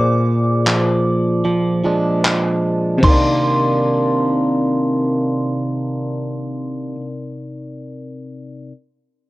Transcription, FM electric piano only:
0.00 2.98 A#2 medium
0.00 2.99 A#3 medium
0.00 2.99 G#4 medium
0.00 3.00 C5 medium
0.00 3.01 D5 medium
2.98 6.90 C3 medium
2.98 6.93 C4 medium
3.04 6.96 D#4 medium
3.04 6.99 A#4 medium
3.10 7.02 D5 medium

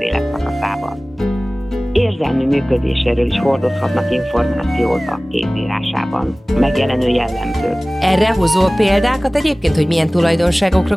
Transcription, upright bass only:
0.11 0.36 D2 medium
0.38 1.14 D2 medium
1.18 1.94 G1 medium
1.97 2.10 G2 medium
2.24 2.49 C2 medium
2.51 3.26 C2 medium
3.30 4.06 G2 medium
4.10 4.22 C2 medium
4.37 4.61 D2 medium
4.63 5.39 D2 medium
5.43 6.18 A1 loud
6.22 6.34 D2 medium
6.49 6.74 G1 medium
6.75 7.51 G1 medium
7.54 8.30 D2 loud
8.34 8.47 A1 medium
8.60 8.85 A#1 medium
8.88 9.63 A#1 medium
9.66 10.42 F2 loud
10.46 10.59 D2 medium
10.72 10.93 D#2 medium

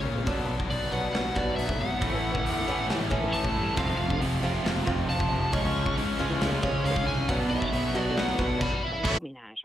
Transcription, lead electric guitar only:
0.70 0.91 D5 loud
0.92 1.12 F#5 medium
1.14 1.34 F#5 loud
1.36 1.56 D5 medium
1.56 1.80 E5 medium
1.79 2.85 F#5 medium
3.33 3.78 A5 loud
3.78 4.19 F5 medium
5.09 5.55 A5 medium
5.53 5.94 C#6 loud
6.63 6.86 C#5 medium
6.84 7.05 F5 medium
7.07 7.27 G#5 medium
7.29 7.35 F#5 medium
7.50 8.02 E5 medium
8.02 8.18 D5 medium
8.17 8.62 F#5 loud
8.61 8.84 D5 medium
8.61 9.02 B5 medium
8.84 9.19 E5 medium

